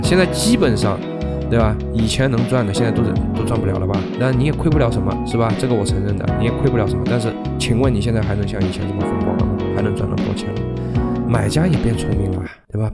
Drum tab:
CC |x---------------|----------------|----------------|----------------|
HH |xxxxxxxxxxxxxxxx|xxxxxxxxxxxxxxxx|xxxxxxxxxxxxxxxx|xxxxxxxxxxxxxxxx|
SD |----o-----o-o---|----o-------o---|----o-----o-o---|----o-------o---|
BD |o-------o-------|o-------o-----o-|o-------o-------|o-------o-----o-|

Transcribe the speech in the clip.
现在基本上。对吧？以前能赚的，现在都是都赚不了了吧？那你也亏不了什么，是吧？这个我承认的，你也亏不了什么。但是，请问你现在还能像以前这么风光了吗？还能赚那么多钱了吗？买家也变聪明了，对吧？